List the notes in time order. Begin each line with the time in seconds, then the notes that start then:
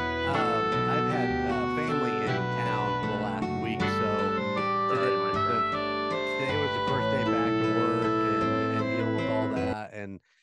Already playing: E1 E3 B3 E4 F#4 B4
0.33 A1 D4 F#4 A4
0.71 B1 B2
1.10 D4 G4
1.29 D2
1.49 F#4
1.87 D4 A4
2.25 B1 A3 E4 G4 B4
2.65 D4
3.03 A3
3.41 F#1 F#4
3.79 G1 G3 D4 F#4 A4
4.19 D4
4.37 A1 C5
4.57 G4 D5
4.95 D4 D5
5.33 G1 A3 E5
5.72 D4 D5
6.10 A3 C5
6.48 G1 G4 B4
6.87 A1 A2
7.26 E4 A4
7.44 B1
7.64 B4
8.02 E4 A4
8.41 A1 C4
8.79 E4 C5
9.01 B4
9.18 C4
9.56 F#1 B4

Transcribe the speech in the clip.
um I've had uh family in town for the last week, so Sorry, Today- my friend. today was the first day back to work and and dealing with all that and